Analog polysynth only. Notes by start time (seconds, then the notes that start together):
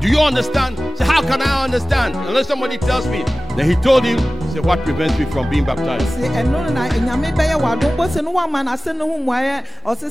0.32 D#4 F#4 B4
0.77 D#4 F#4 B4
1.00 E4 G#4 B4
1.91 C#4 F#4 A#4
2.13 C#4 F#4 G#4
2.59 C#4 F#4 A#4
2.82 D#4 F#4 B4
3.95 D#4 F#4 B4
4.64 E4 G4 B4
5.77 E4 G4 B4
6.23 D#4 F#4 B4
7.59 D#4 F#4 B4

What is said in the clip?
Do you understand? Say, How can I understand? Unless somebody tells me. Then he told him, Say, What prevents me from being baptized? ɔsɛ ɛno no na nyame bɛyɛ w'adom bɔsɛ no woama n'asɛm no ho mmuaeɛ ɔsɛ